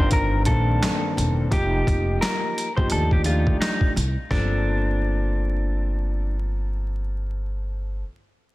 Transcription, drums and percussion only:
0.11 kick medium
0.11 closed hi-hat medium
0.45 kick medium
0.45 closed hi-hat medium
0.83 snare loud
0.83 clap medium
0.83 closed hi-hat medium
1.18 closed hi-hat medium
1.52 kick loud
1.52 closed hi-hat medium
1.87 kick medium
1.87 closed hi-hat medium
2.22 snare loud
2.22 clap medium
2.22 closed hi-hat medium
2.58 closed hi-hat medium
2.78 kick medium
2.90 closed hi-hat medium
3.11 kick medium
3.24 closed hi-hat medium
3.47 kick medium
3.62 snare loud
3.62 clap medium
3.62 closed hi-hat medium
3.81 kick medium
3.97 closed hi-hat medium
4.31 kick loud
4.31 snare medium

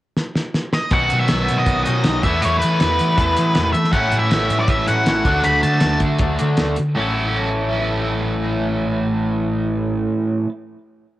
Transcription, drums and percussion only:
0.16 snare medium
0.35 snare medium
0.54 snare medium
0.73 snare medium
0.91 kick loud
0.91 closed hi-hat medium
1.10 closed hi-hat medium
1.28 snare loud
1.28 closed hi-hat medium
1.48 closed hi-hat medium
1.66 kick loud
1.66 closed hi-hat medium
1.86 closed hi-hat medium
2.04 snare loud
2.04 closed hi-hat medium
2.23 kick loud
2.23 closed hi-hat medium
2.42 closed hi-hat medium
2.62 closed hi-hat medium
2.80 snare loud
2.80 closed hi-hat medium
2.99 closed hi-hat medium
3.18 kick loud
3.18 closed hi-hat medium
3.37 closed hi-hat medium
3.55 snare loud
3.55 closed hi-hat medium
3.74 closed hi-hat medium
3.84 snare soft
3.93 kick loud
3.93 closed hi-hat medium
4.12 closed hi-hat medium
4.31 snare loud
4.31 closed hi-hat medium
4.50 closed hi-hat medium
4.68 kick loud
4.68 closed hi-hat medium
4.88 closed hi-hat medium
5.06 snare medium
5.06 closed hi-hat medium
5.25 kick loud
5.25 closed hi-hat medium
5.44 closed hi-hat medium
5.63 closed hi-hat medium
5.80 snare loud
5.80 closed hi-hat medium
6.00 kick medium
6.00 closed hi-hat medium
6.18 kick loud
6.18 closed hi-hat medium
6.39 closed hi-hat medium
6.57 snare loud
6.57 closed hi-hat medium
6.76 closed hi-hat medium

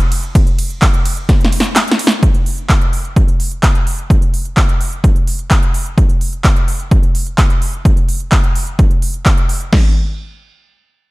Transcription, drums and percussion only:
0.00 closed hi-hat soft
0.12 open hi-hat loud
0.12 ride medium
0.23 closed hi-hat soft
0.35 kick loud
0.35 closed hi-hat loud
0.35 ride medium
0.47 closed hi-hat soft
0.59 open hi-hat loud
0.59 ride medium
0.70 closed hi-hat soft
0.82 kick loud
0.82 clap loud
0.82 closed hi-hat loud
0.82 ride medium
0.94 closed hi-hat soft
1.05 open hi-hat loud
1.05 ride medium
1.17 closed hi-hat soft
1.29 kick loud
1.29 snare medium
1.29 closed hi-hat loud
1.29 ride medium
1.41 snare medium
1.41 closed hi-hat soft
1.52 open hi-hat loud
1.52 ride medium
1.60 snare medium
1.60 closed hi-hat soft
1.76 snare medium
1.76 clap loud
1.76 closed hi-hat loud
1.76 ride medium
1.88 snare loud
1.88 closed hi-hat soft
1.99 open hi-hat loud
1.99 ride medium
2.07 snare loud
2.23 kick loud
2.23 closed hi-hat medium
2.34 closed hi-hat soft
2.46 open hi-hat loud
2.58 closed hi-hat soft
2.69 kick loud
2.69 clap loud
2.69 closed hi-hat medium
2.81 closed hi-hat soft
2.93 open hi-hat loud
3.05 closed hi-hat soft
3.16 kick loud
3.16 closed hi-hat medium
3.28 closed hi-hat soft
3.40 open hi-hat loud
3.52 closed hi-hat soft
3.63 kick loud
3.63 clap loud
3.63 closed hi-hat loud
3.75 closed hi-hat soft
3.87 open hi-hat loud
3.99 closed hi-hat soft
4.10 kick loud
4.10 closed hi-hat medium
4.22 closed hi-hat soft
4.34 open hi-hat loud
4.45 closed hi-hat soft
4.57 kick loud
4.57 clap loud
4.57 closed hi-hat medium
4.69 closed hi-hat soft
4.81 open hi-hat loud
4.92 closed hi-hat soft
5.04 kick loud
5.04 closed hi-hat medium
5.16 closed hi-hat soft
5.27 open hi-hat loud
5.39 closed hi-hat soft
5.51 kick loud
5.51 clap loud
5.51 closed hi-hat medium
5.63 closed hi-hat soft
5.74 open hi-hat loud
5.86 closed hi-hat soft
5.98 kick loud
5.98 closed hi-hat medium
6.09 closed hi-hat soft
6.21 open hi-hat loud
6.33 closed hi-hat soft
6.44 kick loud
6.44 clap loud
6.44 closed hi-hat medium
6.56 closed hi-hat soft
6.68 open hi-hat loud
6.80 closed hi-hat soft
6.91 kick loud
6.91 closed hi-hat medium
7.03 closed hi-hat soft
7.15 open hi-hat loud
7.27 closed hi-hat soft
7.38 kick loud
7.38 clap loud
7.38 closed hi-hat medium
7.50 closed hi-hat soft
7.62 open hi-hat loud
7.74 closed hi-hat soft
7.85 kick loud
7.85 closed hi-hat medium
7.97 closed hi-hat soft
8.09 open hi-hat loud
8.20 closed hi-hat soft
8.32 kick loud
8.32 clap loud
8.32 closed hi-hat medium
8.44 closed hi-hat soft
8.55 open hi-hat loud
8.67 closed hi-hat soft
8.79 kick loud
8.79 closed hi-hat medium
8.91 closed hi-hat soft
9.02 open hi-hat loud
9.14 closed hi-hat soft
9.26 kick loud
9.26 clap loud
9.26 closed hi-hat medium
9.38 closed hi-hat soft
9.49 open hi-hat loud
9.61 closed hi-hat soft
9.73 kick loud
9.73 snare loud
9.73 crash medium

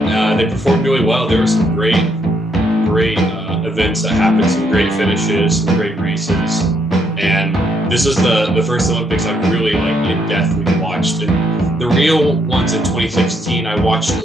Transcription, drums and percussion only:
0.05 floor tom medium
0.36 floor tom medium
0.52 kick medium
0.66 snare loud
0.66 floor tom medium
0.98 floor tom medium
1.29 kick loud
1.29 floor tom medium
1.60 kick medium
1.60 floor tom medium
1.92 snare loud
1.92 floor tom medium
2.23 floor tom medium
2.54 kick loud
2.54 floor tom loud
2.86 kick medium
2.86 floor tom medium
3.02 kick medium
3.16 snare loud
3.16 floor tom medium
3.48 floor tom medium
3.79 kick loud
3.79 floor tom medium
4.11 kick medium
4.11 floor tom medium
4.41 snare loud
4.41 floor tom medium
4.73 kick loud
4.73 floor tom medium
5.04 floor tom medium
5.35 floor tom medium
5.52 kick medium
5.67 snare loud
5.67 floor tom medium
5.98 floor tom medium
6.29 kick loud
6.29 floor tom medium
6.60 kick medium
6.60 floor tom medium
6.91 snare loud
6.91 floor tom medium
7.23 floor tom medium
7.54 kick loud
7.54 floor tom loud
7.86 floor tom medium
8.01 kick medium
8.16 snare loud
8.16 floor tom medium
8.48 floor tom medium
8.79 kick loud
8.79 floor tom medium
9.10 kick medium
9.10 floor tom medium
9.42 snare loud
9.42 floor tom medium
9.73 kick loud
9.73 floor tom medium
10.05 floor tom medium
10.35 floor tom medium
10.51 kick medium
10.66 snare loud
10.66 floor tom medium
10.97 floor tom medium
11.28 kick loud
11.28 floor tom medium
11.59 kick medium
11.59 floor tom medium
11.90 snare loud
11.90 floor tom medium
12.22 floor tom medium
12.53 kick loud
12.53 floor tom medium
12.84 kick medium
12.84 floor tom medium
12.99 kick medium
13.16 snare loud
13.16 floor tom medium
13.47 floor tom medium
13.77 kick loud
13.77 floor tom medium
14.08 kick medium
14.08 floor tom medium

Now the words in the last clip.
Uh, they performed really well. There were some great great uh, events that happened, some great finishes, some great races, and this is the the first Olympics I've really like in depthly watched. And the real ones in 2016, I watched a